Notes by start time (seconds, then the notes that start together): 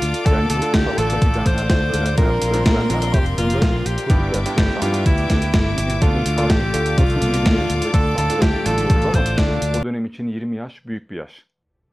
Already playing: D3 A3 D4 F4 A4 D5 F5 D6
0.02 D2, closed hi-hat
0.14 closed hi-hat
0.26 D2 D3 A3 D4 F4 A4, kick, closed hi-hat
0.50 D2 A4, closed hi-hat
0.62 D3 A3 D4 F4 A4, closed hi-hat
0.74 D2 G4, kick, snare, closed hi-hat
0.98 A1 D3 A3 D4 F4 A4, closed hi-hat
1.10 closed hi-hat
1.22 A1, kick, closed hi-hat
1.34 closed hi-hat
1.46 A1 C5, kick, closed hi-hat
1.58 closed hi-hat
1.70 D2 C5, kick, snare, closed hi-hat
1.94 D2, closed hi-hat
2.06 closed hi-hat
2.18 A#1 A#2 C4 D4 F4 A#4 C6, kick, closed hi-hat
2.42 A#1, closed hi-hat
2.54 A#2 C4 D4 F4 A#4, closed hi-hat
2.66 A#2 A#4, kick, snare, closed hi-hat
2.90 A#1 A#2 C4 D4 F4 A#4, closed hi-hat
3.02 closed hi-hat
3.14 F1 G4, kick, closed hi-hat
3.26 closed hi-hat
3.38 F1 F4, closed hi-hat
3.50 closed hi-hat
3.62 kick, snare, closed hi-hat
3.86 A#1 G4, closed hi-hat
3.98 closed hi-hat
4.10 G1 G2 B3 D4 E4 G4 B4 E5 G5 D6, kick, closed hi-hat
4.34 G1, closed hi-hat
4.46 G2 B3 D4 E4 G4, closed hi-hat
4.58 G1 G4, kick, snare, closed hi-hat
4.82 G2 B3 D4 E4 F4 G4, closed hi-hat
4.94 closed hi-hat
5.06 D2 E4, kick, closed hi-hat
5.18 closed hi-hat
5.30 D2, kick, snare, closed hi-hat
5.42 closed hi-hat
5.54 G1 E4, kick, snare, closed hi-hat
5.78 G1, closed hi-hat
5.90 closed hi-hat
6.02 D2 D3 A3 D4 F4 A4 D5 F5, kick, closed hi-hat
6.26 D2, closed hi-hat
6.38 D3 A3 D4 F4 A4, closed hi-hat
6.50 A1 G4, kick, snare, closed hi-hat
6.74 D2 D3 A3 D4 F4 A4, closed hi-hat
6.86 closed hi-hat
6.98 C2 F4, kick, closed hi-hat
7.10 closed hi-hat
7.22 C2, closed hi-hat
7.34 closed hi-hat
7.46 D2, kick, snare, closed hi-hat
7.70 D2, closed hi-hat
7.82 closed hi-hat
7.94 D2 D3 A3 D4 F4 A4, kick, closed hi-hat
8.18 D2 A4, closed hi-hat
8.30 D3 A3 D4 F4 A4, closed hi-hat
8.42 D2 G4, kick, snare, closed hi-hat
8.66 A1 D3 A3 D4 F4 A4, closed hi-hat
8.78 closed hi-hat
8.90 A1, kick, closed hi-hat
9.02 closed hi-hat
9.14 A1 C5, kick, closed hi-hat
9.26 closed hi-hat
9.38 D2 D4, kick, snare, closed hi-hat
9.62 D2, closed hi-hat
9.74 closed hi-hat